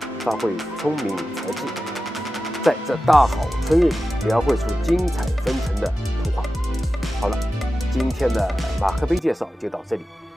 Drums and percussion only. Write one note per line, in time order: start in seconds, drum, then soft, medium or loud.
0.01 clap medium
0.01 closed hi-hat medium
0.21 clap medium
0.21 closed hi-hat medium
0.31 closed hi-hat medium
0.40 clap medium
0.40 closed hi-hat medium
0.60 clap medium
0.60 open hi-hat loud
0.79 clap medium
0.79 closed hi-hat medium
0.99 clap medium
0.99 closed hi-hat medium
1.09 closed hi-hat medium
1.18 clap medium
1.18 closed hi-hat medium
1.38 clap medium
1.38 closed hi-hat soft
1.43 closed hi-hat medium
1.48 closed hi-hat medium
1.53 closed hi-hat medium
1.57 clap medium
1.57 closed hi-hat medium
1.68 clap medium
1.77 clap loud
1.77 closed hi-hat medium
1.87 clap medium
1.87 closed hi-hat medium
1.96 clap loud
1.96 closed hi-hat medium
2.07 clap medium
2.16 clap loud
2.16 open hi-hat loud
2.26 clap medium
2.35 clap loud
2.35 closed hi-hat medium
2.46 clap medium
2.55 clap loud
2.55 closed hi-hat medium
2.65 clap loud
2.65 closed hi-hat medium
2.93 high tom medium
3.04 mid tom medium
3.13 kick loud
3.13 closed hi-hat medium
3.13 crash loud
3.32 cross-stick medium
3.32 closed hi-hat medium
3.43 kick medium
3.43 closed hi-hat medium
3.52 closed hi-hat medium
3.62 closed hi-hat medium
3.67 closed hi-hat medium
3.71 kick loud
3.71 open hi-hat medium
3.82 cross-stick medium
3.91 snare loud
3.91 closed hi-hat medium
4.10 closed hi-hat medium
4.21 closed hi-hat medium
4.30 closed hi-hat medium
4.49 cross-stick medium
4.49 closed hi-hat medium
4.69 closed hi-hat medium
4.88 cross-stick medium
4.88 closed hi-hat medium
4.99 kick medium
4.99 closed hi-hat medium
5.08 closed hi-hat medium
5.19 closed hi-hat medium
5.23 closed hi-hat medium
5.27 kick loud
5.27 open hi-hat medium
5.38 cross-stick medium
5.47 snare loud
5.47 closed hi-hat medium
5.66 kick loud
5.66 closed hi-hat medium
5.77 closed hi-hat medium
5.86 kick medium
5.86 closed hi-hat medium
6.05 closed hi-hat medium
6.25 kick loud
6.25 closed hi-hat medium
6.44 cross-stick medium
6.44 closed hi-hat medium
6.55 kick medium
6.55 closed hi-hat medium
6.64 closed hi-hat medium
6.74 closed hi-hat soft
6.79 closed hi-hat medium
6.83 kick loud
6.83 open hi-hat medium
6.94 cross-stick medium
7.03 snare loud
7.03 closed hi-hat medium
7.22 closed hi-hat medium
7.33 closed hi-hat medium
7.42 closed hi-hat medium
7.61 cross-stick medium
7.61 closed hi-hat medium
7.81 closed hi-hat medium
8.00 cross-stick medium
8.00 closed hi-hat medium
8.11 kick medium
8.11 closed hi-hat medium
8.20 closed hi-hat medium
8.30 closed hi-hat soft
8.35 closed hi-hat medium
8.39 kick loud
8.39 open hi-hat medium
8.50 cross-stick medium
8.59 snare loud
8.59 closed hi-hat medium
8.78 kick loud
8.78 closed hi-hat medium
8.89 closed hi-hat medium
8.98 kick medium
8.98 closed hi-hat medium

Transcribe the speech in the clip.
发挥聪明才智，在这大好春日里描绘出精彩纷呈的图画。好了，今天的马克杯介绍就到这里。